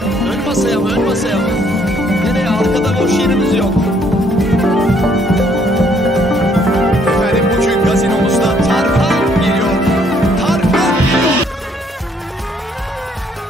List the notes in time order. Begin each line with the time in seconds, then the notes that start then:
Already playing: A#3 D4 C5 E5 C6
0.06 G3
0.20 A#3
0.31 G3
0.46 D4
0.56 G3 C4 D4 E4 G4 A#4
0.71 A3
0.82 G3
0.96 A#3 C4 D4 E4 G4 A#4
1.07 G3
1.22 D4
1.33 F3 G3
1.47 A3
1.58 G3
1.73 A3
1.83 G3
1.98 D4
2.09 G3
2.24 A3
2.34 G3
2.49 A3
2.60 G3 C4 D4 E4 F4 A4
2.75 D4
2.85 G2
3.00 C4 D4 E4 F4 G4 A4
3.11 G3
3.25 G3
3.36 G3
3.51 G3
3.61 G3 A#3 G4 A4 F5 G5
3.76 A#3, high conga
3.87 G4
4.02 D4
4.12 G3, high conga
4.27 A3
4.38 G3, muted conga
4.52 A#3, high conga
4.63 A#3 D4 F4 G4 A4
4.78 D4
4.88 G3, high conga, low conga
5.03 A3 A#3 D4 F4 G4 A4 D5, muted conga
5.14 G3
5.29 A#3, high conga
5.39 G4 C5
5.54 D4
5.65 G3
5.80 A3 C5, high conga
5.90 G3
6.05 A#3 C5
6.16 G4 C5, high conga
6.31 D4
6.41 G3, muted conga
6.56 A3, high conga
6.66 G3 A#3 D4 F4 G4 A4
6.81 A#3
6.92 G4, high conga, low conga
7.07 A#3 D4 F4 G4 A4 C5
7.17 G3
7.32 A3 A#4, muted conga, high conga
7.43 G3, muted conga
7.58 A#3 G4
7.68 C4 G4 A#4 D5 E5
7.83 D4, high conga
7.94 G3
8.09 A3
8.19 G3, high conga
8.34 A#3
8.45 G4, muted conga
8.59 D4, high conga
8.70 G3 C4 D4 E4 G4 A#4
8.85 A3
8.95 G3, high conga, low conga
9.10 A#3 C4 D4 E4 G4 A#4, muted conga
9.21 G4
9.36 D4, high conga
9.46 G3 F4
9.61 A3
9.72 G3
9.87 A3, high conga
9.97 G4
10.12 D4
10.22 G3, high conga
10.37 A3
10.48 G3, muted conga
10.63 A3, high conga
10.73 C4 D4 E4 F4 G4 A4, reverse cymbal
10.88 D4
10.99 D3, high conga, low conga
11.13 C4 D4 E4 F4 G4 A4
11.24 high tom
11.39 high tom